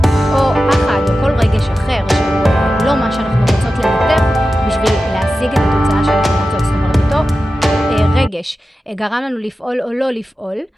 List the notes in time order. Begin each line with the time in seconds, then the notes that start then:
0.03 G1 G2 D3 A3 D4 G4 A4 D5, kick, closed hi-hat, crash
0.38 closed hi-hat
0.55 D4 G4 A4 B4
0.72 kick, snare, clap, closed hi-hat
1.07 A1, closed hi-hat
1.25 floor tom
1.42 G1, kick, closed hi-hat
1.59 closed hi-hat
1.76 closed hi-hat, floor tom
2.10 D4 G4 A4 D5, kick, snare, clap, closed hi-hat
2.45 A1 A2 C3 E3 E4 G4 A4 C5, kick, closed hi-hat, floor tom
2.79 A1, closed hi-hat
3.14 closed hi-hat
3.31 B1
3.48 A1, kick, snare, clap, closed hi-hat
3.83 E4 G4 A4 C5 A5, closed hi-hat
4.00 E4 G4 A4 C5 B5, floor tom
4.18 A1 A5, kick, closed hi-hat
4.35 G5, closed hi-hat
4.53 closed hi-hat, floor tom
4.70 E5
4.87 E5, kick, snare, clap, closed hi-hat
5.21 D5, closed hi-hat, floor tom
5.55 G1 G2 D3 A3 D4 G4 A4 D5, kick, closed hi-hat
5.91 closed hi-hat
6.07 D4 G4 A4 D5
6.25 kick, snare, clap, closed hi-hat
6.59 A1, closed hi-hat
6.77 floor tom
6.94 G1, kick, closed hi-hat
7.12 closed hi-hat
7.29 closed hi-hat, floor tom
7.63 D4 G4 A4 D5, kick, snare, clap, closed hi-hat
7.98 F1, closed hi-hat, floor tom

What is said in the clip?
או פחד, או כל רגש אחר, שהוא אה, לא מה שאנחנו רוצות לנתב בשביל להשיג את התוצאה שאנחנו רוצות. זאת אומרת, אותו אה, רגש אה, גרם לנו לפעול או לא לפעול,